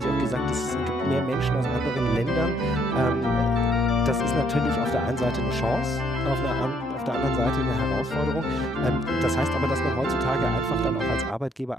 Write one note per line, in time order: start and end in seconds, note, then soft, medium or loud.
0.00 0.23 C#2 medium
0.00 0.24 C#3 medium
0.00 0.23 E4 medium
0.00 0.23 A4 medium
0.36 0.56 D2 medium
0.36 0.56 D3 medium
0.36 0.56 D4 medium
0.36 1.19 F#4 medium
0.68 0.88 E2 medium
0.68 0.88 E3 medium
0.68 0.82 C4 medium
0.84 0.98 B3 medium
1.00 1.20 F#2 medium
1.00 1.20 F#3 medium
1.00 1.20 A3 medium
1.32 1.52 B1 medium
1.32 1.52 B2 medium
1.32 2.14 B3 medium
1.32 1.52 G4 medium
1.64 1.84 D2 medium
1.64 1.84 D3 medium
1.64 1.78 A4 medium
1.80 1.94 B4 medium
1.96 2.16 B1 medium
1.96 2.16 B2 medium
1.96 2.16 D5 medium
2.28 2.47 C2 medium
2.28 2.47 C3 medium
2.28 3.10 G3 medium
2.28 2.47 C5 medium
2.59 2.79 D2 medium
2.59 2.79 D3 medium
2.59 2.73 B4 medium
2.76 2.89 A4 medium
2.91 3.11 E2 medium
2.91 3.11 E3 medium
2.91 3.11 G4 medium
3.24 4.07 A#1 medium
3.24 4.07 A#2 medium
3.24 4.91 A#3 medium
3.24 3.44 G4 medium
3.56 3.69 A4 medium
3.72 3.86 A#4 medium
3.88 4.08 D5 medium
4.20 4.40 C2 medium
4.20 4.40 C3 medium
4.20 4.40 C5 medium
4.52 4.73 D2 medium
4.52 4.73 D3 medium
4.52 4.67 A#4 medium
4.69 4.83 A4 medium
4.85 5.05 E2 medium
4.85 5.05 E3 medium
4.85 5.05 G4 medium
5.17 6.58 C2 medium
5.17 6.58 C3 medium
5.17 5.32 A3 medium
5.17 6.58 C5 medium
5.33 5.48 G3 medium
5.50 5.64 A3 medium
5.67 5.81 A#3 medium
5.83 5.97 C4 medium
5.99 6.13 D4 medium
6.16 6.30 E4 medium
6.32 6.46 F4 medium
6.48 6.62 E4 medium
6.65 6.79 D4 medium
6.81 6.95 C4 medium
6.98 7.12 A#3 medium
7.13 7.97 C2 medium
7.13 7.97 C3 medium
7.13 7.34 F4 medium
7.13 7.61 A4 medium
7.46 7.60 G4 medium
7.63 7.76 A4 medium
7.79 7.99 C5 medium
8.11 8.30 D2 medium
8.11 8.31 D3 medium
8.11 8.31 A#4 medium
8.43 8.63 C2 medium
8.43 8.63 C3 medium
8.43 8.56 A4 medium
8.59 8.73 G4 medium
8.75 8.95 D2 medium
8.75 8.95 D3 medium
8.75 8.95 F4 medium
9.07 9.90 E2 medium
9.07 9.90 E3 medium
9.07 9.27 E4 medium
9.07 9.90 C5 medium
9.40 9.53 D4 medium
9.56 9.69 C4 medium
9.71 9.91 G4 medium
10.04 10.24 C2 medium
10.04 10.24 C3 medium
10.04 10.87 F4 medium
10.04 10.87 A4 medium
10.36 10.56 A#1 medium
10.36 10.56 A#2 medium
10.68 10.88 A1 medium
10.68 10.88 A2 medium
11.00 11.20 C2 medium
11.00 11.20 C3 medium
11.00 11.32 G4 medium
11.00 11.20 C5 loud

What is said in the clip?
Sie auch gesagt, es gibt mehr Menschen aus anderen Ländern. Ähm, äh, das ist natürlich auf der einen Seite eine Chance, auf, einer auf der anderen Seite eine Herausforderung. Ähm, das heißt aber, dass man heutzutage einfach dann auch als Arbeitgeber